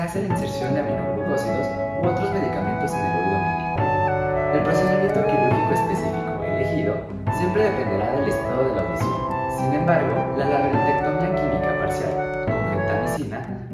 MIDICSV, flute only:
0, 0, Header, 1, 2, 480
1, 0, Start_track
1, 0, Key_signature, 3, "major"
1, 0, Tempo, 579710
1, 253, Time_signature, 6, 3, 24, 8
1, 10908, End_track
2, 0, Start_track
2, 0, Title_t, "Flute"
2, 0, Program_c, 0, 73
2, 248, Note_on_c, 0, 81, 83
2, 303, Note_off_c, 0, 81, 0
2, 506, Note_on_c, 0, 78, 84
2, 558, Note_off_c, 0, 78, 0
2, 743, Note_on_c, 0, 76, 68
2, 972, Note_off_c, 0, 76, 0
2, 987, Note_on_c, 0, 73, 86
2, 1213, Note_off_c, 0, 73, 0
2, 1217, Note_on_c, 0, 76, 86
2, 1448, Note_off_c, 0, 76, 0
2, 1465, Note_on_c, 0, 76, 83
2, 1689, Note_off_c, 0, 76, 0
2, 1694, Note_on_c, 0, 78, 92
2, 1925, Note_on_c, 0, 76, 85
2, 1937, Note_off_c, 0, 78, 0
2, 2165, Note_on_c, 0, 78, 86
2, 2178, Note_off_c, 0, 76, 0
2, 2403, Note_off_c, 0, 78, 0
2, 2416, Note_on_c, 0, 80, 107
2, 3111, Note_off_c, 0, 80, 0
2, 3128, Note_on_c, 0, 81, 101
2, 3377, Note_on_c, 0, 78, 100
2, 3390, Note_off_c, 0, 81, 0
2, 3596, Note_off_c, 0, 78, 0
2, 3601, Note_on_c, 0, 76, 92
2, 3834, Note_off_c, 0, 76, 0
2, 3844, Note_on_c, 0, 74, 97
2, 4218, Note_on_c, 0, 78, 90
2, 4231, Note_off_c, 0, 74, 0
2, 4336, Note_on_c, 0, 80, 101
2, 4349, Note_off_c, 0, 78, 0
2, 4571, Note_on_c, 0, 81, 106
2, 4583, Note_off_c, 0, 80, 0
2, 4949, Note_on_c, 0, 76, 88
2, 4961, Note_off_c, 0, 81, 0
2, 5055, Note_off_c, 0, 76, 0
2, 5067, Note_on_c, 0, 78, 83
2, 5292, Note_off_c, 0, 78, 0
2, 5305, Note_on_c, 0, 76, 98
2, 5778, Note_off_c, 0, 76, 0
2, 6018, Note_on_c, 0, 81, 93
2, 6240, Note_off_c, 0, 81, 0
2, 6275, Note_on_c, 0, 78, 90
2, 6513, Note_on_c, 0, 76, 73
2, 6526, Note_off_c, 0, 78, 0
2, 6750, Note_on_c, 0, 73, 89
2, 6762, Note_off_c, 0, 76, 0
2, 6997, Note_on_c, 0, 76, 85
2, 7009, Note_off_c, 0, 73, 0
2, 7219, Note_off_c, 0, 76, 0
2, 7224, Note_on_c, 0, 76, 84
2, 7457, Note_on_c, 0, 84, 91
2, 7469, Note_off_c, 0, 76, 0
2, 7690, Note_off_c, 0, 84, 0
2, 7695, Note_on_c, 0, 81, 93
2, 7935, Note_on_c, 0, 79, 82
2, 7947, Note_off_c, 0, 81, 0
2, 8166, Note_off_c, 0, 79, 0
2, 8171, Note_on_c, 0, 76, 95
2, 8405, Note_off_c, 0, 76, 0
2, 8409, Note_on_c, 0, 79, 93
2, 8463, Note_off_c, 0, 79, 0
2, 8644, Note_on_c, 0, 79, 97
2, 8879, Note_off_c, 0, 79, 0
2, 8889, Note_on_c, 0, 81, 104
2, 9121, Note_off_c, 0, 81, 0
2, 9125, Note_on_c, 0, 78, 91
2, 9359, Note_off_c, 0, 78, 0
2, 9371, Note_on_c, 0, 76, 84
2, 9597, Note_off_c, 0, 76, 0
2, 9602, Note_on_c, 0, 74, 93
2, 9838, Note_off_c, 0, 74, 0
2, 9842, Note_on_c, 0, 78, 87
2, 9896, Note_off_c, 0, 78, 0
2, 10075, Note_on_c, 0, 78, 95
2, 10316, Note_off_c, 0, 78, 0
2, 10331, Note_on_c, 0, 76, 98
2, 10565, Note_off_c, 0, 76, 0
2, 10570, Note_on_c, 0, 73, 92
2, 10810, Note_on_c, 0, 74, 75
2, 10823, Note_off_c, 0, 73, 0
2, 10908, Note_off_c, 0, 74, 0
2, 10908, End_track
0, 0, End_of_file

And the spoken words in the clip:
hace la inserción de aminoglucósidos u otros medicamentos en el oído medio. El procedimiento quirúrgico específico elegido siempre dependerá del estado de la audición. Sin embargo, la laberintectomía química parcial con gentamicina